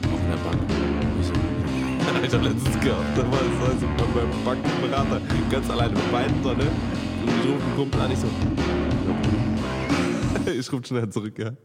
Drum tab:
HH |o-o-o-o-o-o-o-o-|o-o-o-o-o-o-o-o-|o-o-o-o-o-o-o-o-|o-o-o-o-o-o-o-o-|
SD |----o-------o---|----o-------o---|----o-------o---|----o-------o---|
BD |o--o--o-o-----o-|o--o--o-o-----o-|o--o--o-o-------|o--o--o-o-----o-|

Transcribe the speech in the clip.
Auch in der Bank. Mach ich so. Hab ich auch letztens gehabt. Da war ich also mein Bankberater ganz alleine mit beiden so, ne? Und mich ruft ein Kumpel an, ich so, yo, Brudi. ich ruf schnell zurück, ja.